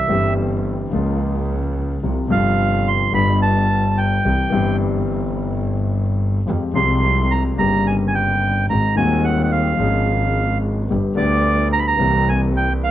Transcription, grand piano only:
0.08 G1 G2 E3 G3 C4 G4
0.90 C#2 C#3 F3 A#3
0.94 F4
2.03 C2 C3 F3 G3 F4
2.28 G1 G2 C3 F3 G3 F4
3.12 G1 G2 D3 G3 B3 F4
4.25 C2 C3 E3 G3 C4 G4
4.50 G1 G2 E3 G3 C4
4.54 G4
6.47 F2 F3 G#3 C4 G4
6.74 C2 C3 F3 G#3 C4 G4
7.56 G1 G2 C#3 G3 A#3
7.60 G4
8.70 G#1 G#2 D#3 G#3 C4 F#4
8.95 D#1 D#2 D#3 G#3 C4 F#4
9.78 G#1 G#2 F3 G#3 C#4 G#4
10.90 G1 G2 D3 G3 B3 G4
11.15 D2 D3 G3 B3
11.19 G4
11.97 C2 C3 E3 A#3 C4 G4

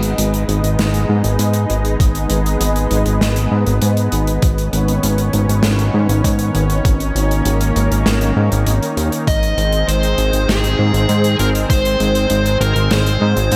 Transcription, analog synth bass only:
Already playing: G#1
0.18 G#1
0.48 G#1
0.64 G#1
0.79 G#1
1.09 G#2
1.24 G#1
1.39 G#2
1.70 G#1
2.00 G#1
2.30 G#1
2.61 G#1
2.91 G#1
3.06 G#1
3.21 G#1
3.52 G#2
3.67 G#1
3.82 G#2
4.13 G#1
4.43 G#1
4.73 G#1
5.03 G#1
5.34 G#1
5.49 G#1
5.64 G#1
5.94 G#2
6.09 G#1
6.24 G#2
6.55 G#1
6.85 G#1
7.15 G#1
7.46 G#1
7.76 G#1
7.91 G#1
8.06 G#1
8.37 G#2
8.52 G#1
8.67 G#1
8.97 D#2
9.27 G#1
9.58 G#1
9.88 G#1
10.18 G#1
10.33 G#1
10.49 G#1
10.79 G#2
10.94 G#1
11.09 G#2
11.39 G#1
11.70 G#1
12.00 G#1
12.31 G#1
12.61 G#1
12.76 G#1
12.91 G#1
13.21 G#2
13.37 G#1
13.52 G#2

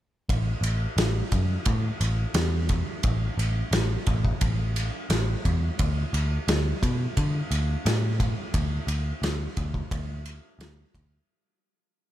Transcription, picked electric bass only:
0.29 A1
0.61 A1
0.97 A1
1.32 F#2
1.66 A2
2.01 A1
2.34 E2
3.04 A1
3.37 A1
3.71 A1
4.07 A1
4.42 A1
5.10 A1
5.45 E2
5.80 D2
6.13 D2
6.48 D2
6.82 B2
7.17 D3
7.51 D2
7.86 A2
8.54 D2
8.87 D2
9.22 D2
9.57 D2
9.91 D2
10.59 D2
10.94 D2

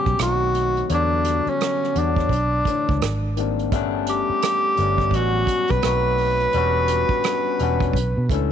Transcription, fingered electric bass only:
0.06 B1
0.19 B1
0.90 E2
1.46 muted fingered electric bass stroke
1.96 E2
2.29 B1
2.89 C#2
3.02 G#1
3.73 G1
4.29 muted fingered electric bass stroke
4.79 G1
5.11 A1
5.71 B1
5.84 B1
6.54 E1
7.09 muted fingered electric bass stroke
7.60 E1
7.94 B1
8.17 B2
8.30 C#2

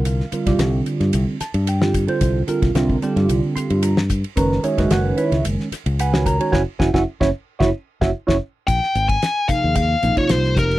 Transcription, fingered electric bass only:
Already playing: C2
0.32 muted fingered electric bass stroke
0.47 C2
0.59 C2
1.00 G2
1.14 C2
1.41 muted fingered electric bass stroke
1.54 G2
2.22 C2
2.62 C2
2.75 C2
3.16 G2
3.29 C2
3.56 muted fingered electric bass stroke
3.70 G2
4.37 F#1
4.78 F#1
4.90 F#1
5.32 C#2
5.44 F#1
5.72 muted fingered electric bass stroke
5.86 C#2
6.53 F#1
6.80 F#1
7.21 F#1
7.61 F#1
8.02 F#1
8.29 F#1
8.68 A#1
8.95 G#1
9.49 muted fingered electric bass stroke
9.64 D#2
10.03 A#1
10.30 C2
10.57 F1

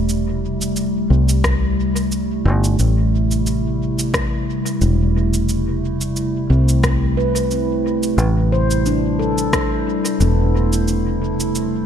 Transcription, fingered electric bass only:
Already playing: E1
1.10 C2
2.45 G1
2.79 A1
4.81 E1
6.50 C2
8.18 A1
10.20 E1

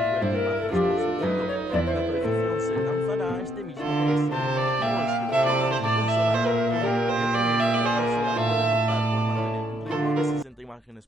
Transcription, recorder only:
Already playing: E5
0.22 C5
0.35 A#4
0.61 A4
0.72 G4
0.98 A4
1.23 B4
1.48 C#5
1.73 D5
1.86 C5
2.13 B4
2.25 A4
4.31 A5
4.82 G5
5.32 A5
5.83 A5
6.34 E5
6.84 G5
7.85 G#5
8.37 A5

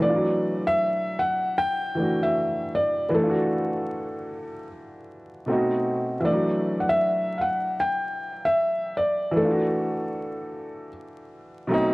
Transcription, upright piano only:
Already playing: E3
0.00 A3
0.05 D4
0.09 F4
0.16 F#3
1.95 E3 A3
1.99 D4 F#4
3.10 E3
3.15 A3
3.19 D4
3.23 F4
3.30 F#4
5.46 B2 A3 C4
5.51 D#4 F#4
6.20 E3
6.24 A3
6.29 D4
6.33 F#3
9.31 E3
9.36 A3
9.40 D4
9.45 F4
9.51 F#4
11.67 B2 F#3 A3
11.72 C4 D#4

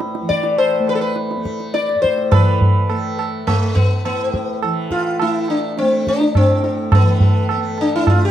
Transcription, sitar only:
0.29 D5
0.58 C5
0.89 B4
0.95 A4
1.01 B4
1.74 D5
2.02 C5
2.31 A4 B4
2.89 A4
3.19 A4
3.47 A3
3.75 B3
4.05 B3
4.62 A4
4.92 F4
5.22 E4
5.50 D4
5.79 C4
6.08 D4
6.37 C4
6.64 A4
6.95 B3
7.22 A4
7.51 A4
7.81 D4
7.96 E4
8.10 F4
8.25 G4

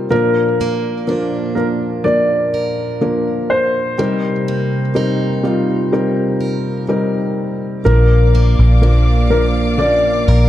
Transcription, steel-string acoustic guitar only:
Already playing: C3 A#3 D#4 A#4
0.12 A#2
0.61 A#3
1.09 D4
2.54 A#4
3.99 C3
4.48 A#3
4.96 D#4
6.41 A#4
7.86 A#2
8.35 A#3
8.83 D4
10.28 A#4

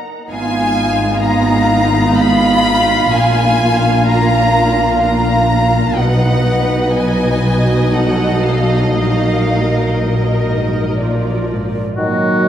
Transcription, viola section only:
0.29 B3 D#4
3.11 A#3 D4
5.97 F#3 D#4
11.01 F3 F4

